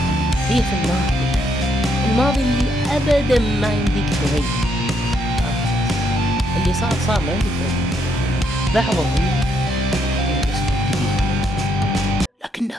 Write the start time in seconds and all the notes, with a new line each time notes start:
Already playing: F2 C3 F3
0.09 D2 A5
0.31 C2 C3 G3 C4 G5, kick, crash
0.58 G5, kick
0.83 C2, snare, open hi-hat
1.08 C2 C3 G3 C4 F5, kick
1.34 C2 D#5, kick, open hi-hat
1.59 C2 F5, snare
1.84 C2 C3 G3 C4 G5, snare, open hi-hat
2.11 G5
2.34 G1 G2 D3 G3 D5, kick, open hi-hat
2.60 G1, kick
2.85 G1, snare, open hi-hat
3.10 G1 G2 D3 G3, kick
3.36 G1, kick, open hi-hat
3.63 snare
3.85 G1 G2 D3 G3, kick
4.12 C2, snare
4.25 snare
4.35 A#1 A#2 F3 A#3 C6, kick, crash
4.63 A#5, kick
4.88 A#1, snare, open hi-hat
5.12 A#1 A#2 F3 A#3 G5, kick
5.38 A#1 F5, kick, open hi-hat
5.63 A#1 G5, snare
5.88 G1 A#2 F3 A#3, snare, open hi-hat
6.16 A5
6.38 F1 F2 C3 F3, kick, open hi-hat
6.65 F1, kick
6.91 F1, snare, open hi-hat
7.15 F1 F2 C3 F3, kick
7.41 F1, kick, open hi-hat
7.67 snare
7.90 F1 F2 C3 F3, snare, open hi-hat
8.17 B1
8.42 C2 C3 G3 C4 C6, kick, crash
8.67 A#5, kick
8.92 C2 G5, snare, open hi-hat
9.16 C2 C3 G3 C4, kick
9.42 C2 G5, kick, open hi-hat
9.67 C2 D5
9.92 C2 C3 G3 C4 D#5, snare, open hi-hat
10.18 F5
10.42 G1 G2 D3 G3 G5, kick, open hi-hat
10.68 G1, kick
10.93 G1, snare, open hi-hat
11.17 G1 G2 D3 G3, kick
11.43 G1, kick, snare
11.57 snare
11.82 mid tom
11.93 G1 G2 D3 G3, snare
12.20 C2, snare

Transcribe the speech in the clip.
هي في الماضي. الماضي اللي أبدا ما يمديك تغيره. خلاص. اللي صار صار ما يمديك تغير الماضي. بعضهم يلبس ثوب قديم. لكنه